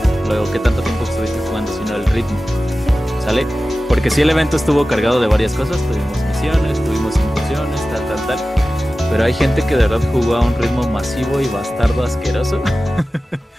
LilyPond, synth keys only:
\new Staff \with { instrumentName = "Synth keys" } { \time 4/4 \key d \major \tempo 4 = 74 << { r1 | r1 | r4. a''8 fis''4 e''4 | r1 | } \\ { <e' fis' ais' cis''>2.~ <e' fis' ais' cis''>8 <d' fis' a' cis''>8~ | <d' fis' a' cis''>2.~ <d' fis' a' cis''>8 r8 | <e' fis' a' cis''>1 | r1 | } >> }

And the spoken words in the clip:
luego qué tanto tiempo estuviste jugando, sino el ritmo. ¿Sale? Porque si el evento estuvo cargado de varias cosas, tuvimos misiones, tuvimos incursiones, tal, tal, tal. Pero hay gente que de verdad jugó a un ritmo masivo y bastardo asqueroso.